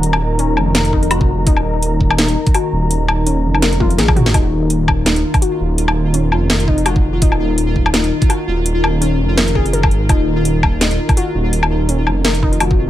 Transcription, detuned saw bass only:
Already playing: D#1
0.57 F1
1.47 D#1
2.72 D#1
3.44 F1
3.98 A#1
4.16 G#1
4.34 D#1
5.60 D#1
6.32 F1
7.22 D#1
8.48 D#1
9.20 F1
9.73 F#1
9.91 G#1
10.09 D#1
11.35 D#1
12.06 F1

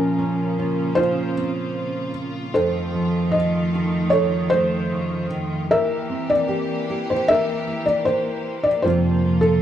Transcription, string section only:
Already playing: C#3 A#3 F4
2.55 D#3 A3
5.71 E3 A#3 G4
8.85 C3 F4

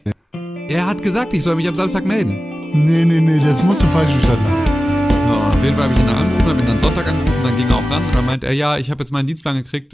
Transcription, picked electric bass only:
3.80 F1
4.23 G1
4.46 F1
4.88 G1
5.10 F1
5.32 A1
5.53 F1
5.97 G1
6.19 F1
6.62 C2
6.83 D2
7.06 F1
7.27 G1
7.70 A1
7.92 G1

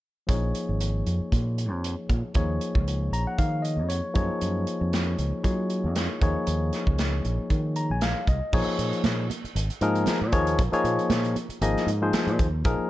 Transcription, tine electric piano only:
0.27 F3 A#3 D#4 G#4 C#5
2.34 F3 A#3 D#4 G#4 C#5
3.13 A#5
3.27 F#5
3.38 F5
3.62 D#5
3.89 C#5
4.14 F3 A#3 D#4 G#4 C#5
5.43 A#3 D#4 F4 G#4 C#5
6.21 F3 A#3 D#4 G#4 C#5
7.76 A#5
7.91 G#5
8.02 F5
8.29 D#5
8.53 F3 A#3 D#4 G#4 C#5
9.81 F3 A#3 D#4 G#4 A#4
10.32 F3 A#3 D#4 G#4 C#5
10.72 F3 A#3 D#4 G#4 C#5
11.62 F3 A#3 D#4 G#4 D#5
12.02 F3 A#3 D#4 G#4 C5
12.65 F3 A#3 D#4 G#4 A#4

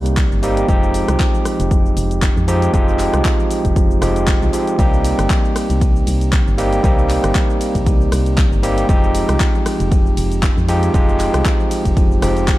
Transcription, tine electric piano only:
Already playing: G3 A#3 C4 D#4 G4
0.42 G3 A#3 C4 D#4 G4
0.68 F3 G#3 C4 D#4 G4
2.48 F3 G#3 C4 D#4 G4
2.73 F3 G#3 C4 D#4 G4
4.01 F3 G#3 C4 D#4 G4
4.53 F3 G#3 C4 D#4 G4
4.78 G3 A#3 C4 D#4 G4
6.58 G3 A#3 C4 D#4 G4
6.83 G3 A#3 C4 D#4 G4
8.63 G3 A#3 C4 D#4 G4
8.88 F3 G#3 C4 D#4 G4
10.68 F3 G#3 C4 D#4 G4
10.93 F3 G#3 C4 D#4 G4
12.22 F3 G#3 C4 D#4 G4

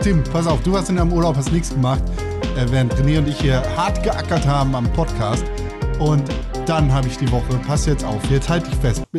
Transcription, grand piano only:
0.00 C5
2.17 G#4
2.42 C5
2.90 C5
3.63 D#5
3.87 D#5
4.35 F5
5.08 F4
5.32 G#4
5.81 A#4
6.29 C5
6.53 G4

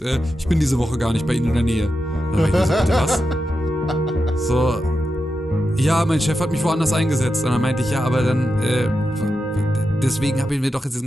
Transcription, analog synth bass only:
0.12 D#2
0.46 D#2
0.80 D#2
1.14 D#3
1.47 D#2
1.81 D#2
2.15 D#2
2.48 D#2
2.82 D#2
3.16 D#2
3.49 D#2
3.83 D#3
4.17 D#2
4.50 D#2
4.83 D#2
5.17 D#2
5.52 G#2
5.85 G#2
6.19 G#2
6.53 G#3
6.86 G#2
7.20 G#2
7.54 G#2
7.87 G#2
8.21 G#2
8.55 G#2
8.89 G#2
9.22 G#3
9.56 G#2
9.90 G#2
10.23 G#2

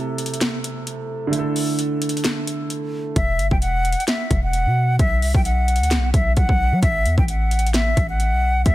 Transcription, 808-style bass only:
3.16 E1
3.39 G1
3.51 E1
4.31 E1
4.66 B2
4.99 B1
5.22 C2
5.34 B1
5.80 D2
5.97 B1
6.14 B1
6.37 B1
6.49 B1
6.72 F#3
6.83 A1
7.05 E2
7.18 A1
7.97 A1
8.32 B1
8.66 D2

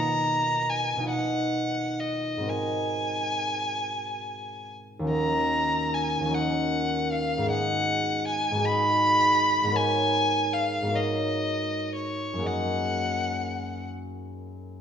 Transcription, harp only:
Already playing: B2 A#3 D#4 F4 A#4 B4 D#5
0.97 B2 D#4
1.03 F4 B4
1.08 D#5
2.37 G#2 C4
2.42 F#4 A#4
2.48 D#5
4.99 D#2 C#4
5.05 F#4 A#4
5.10 D#5
6.20 D#2 C#4
6.26 F#4 A#4
6.32 D#5
7.38 G#2 B3
7.43 F#4 G#4
7.48 D#5
8.52 G#2 B3
8.57 F#4 G#4
8.63 D#5
9.64 G#2 B3
9.69 F#4 A#4
9.74 C#5
10.82 G#2 B3
10.88 F#4 A#4
10.94 C#5
12.33 F#2 A#3
12.38 F#4 G#4
12.44 D#5

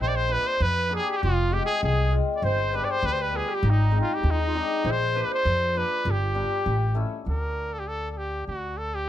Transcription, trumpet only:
0.01 C5
0.08 D5
0.15 C5
0.32 B4
0.47 C5
0.62 B4
0.95 G#4
1.11 G#4
1.17 G4
1.22 F4
1.53 G4
1.66 G#4
1.83 G#4
2.36 D5
2.44 C5
2.75 B4
2.84 D5
2.90 C5
3.05 B4
3.13 C5
3.21 B4
3.36 G#4
3.55 G4
3.70 D#4
4.01 F4
4.14 G4
4.30 D#4
4.91 C5
5.22 B4
5.34 C5
5.78 B4
6.11 G4
7.29 A#4
7.73 A4
7.79 G4
7.88 A4
8.11 A4
8.17 G4
8.47 F#4
8.78 A4
8.95 G4

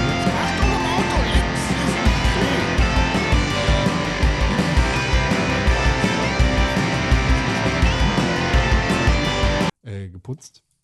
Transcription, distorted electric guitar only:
Already playing: F2 C3 F3 C4
0.28 F2 C3 F3
0.46 F2 C3 F3
0.63 F2 C3 F3
0.98 F2 C3 F3
1.17 F2 C3 F3
1.35 F2 C3 F3
1.70 F2 C3 F3
1.89 F2 C3 F3
2.06 F2 C3 F3
2.24 F2 C3 F3
2.42 F2 C3 F3
2.60 F2 C3 F3
2.76 F2 C3 F3
2.95 F2 C3 F3
3.13 F2 C3 F3
3.31 G2 D3 G3
3.50 G2 D3 G3
3.67 G2 D3 G3
3.86 G2 D3 G3
4.04 G2 D3 G3
4.22 G2 D3 G3
4.39 G2 D3 G3
4.57 G2 D3 G3
4.76 C3 G3 C4
4.95 C3 G3 C4
5.12 C3 G3 C4
5.30 C3 G3 C4
5.48 C3 G3 C4
5.66 C3 G3 C4
5.84 C3 G3 C4
6.04 C3 G3 C4
6.20 C3 G3 C4
6.40 C3 G3 C4
6.57 C3 G3 C4
6.75 C3 G3 C4
6.93 C3 G3 C4
7.12 C3 G3 C4
7.30 C3 G3 C4
7.48 C3 G3 C4
7.66 C3 G3 C4
7.84 F2 C3 F3
8.02 F2 C3 F3
8.20 F2 C3 F3
8.38 F2 C3 F3
8.55 F2 C3 F3
8.72 F2 C3 F3
8.91 F2 C3 F3
9.07 G2 D3 G3
9.25 G2 D3 G3
9.44 G2 D3 G3
9.61 G2 D3 G3

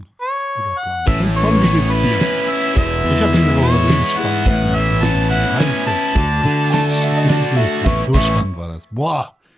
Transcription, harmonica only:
0.22 C#5
0.79 F#5
1.08 E5
1.36 C#5
1.91 B4
2.50 E5
2.78 E5
3.63 C#5
4.18 F#5
4.75 E5
5.03 A5
5.30 F#5
5.58 G#5
5.86 A5
7.86 C#6
8.13 C#6

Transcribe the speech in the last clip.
Das ist ein guter Plan. Und Con, wie geht's dir? Ich habe diese Woche was richtig Spannendes gemacht. Du wirst es, ich halte dich fest. Du kriegst die Tür nicht zu. So spannend war das. Boah,